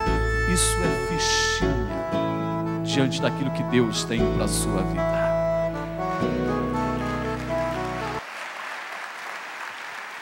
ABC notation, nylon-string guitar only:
X:1
M:4/4
L:1/8
Q:1/4=118
K:A
V:1 name="Nylon-string guitar"
[E,A,CF] z2 [E,A,CF] z2 [E,A,CF] z | [E,A,CE]8 | [E,A,DF]8 | [B,,^D,A,B,F]8 |]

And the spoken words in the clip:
isso é fichinha diante daquilo que Deus tem para a sua vida.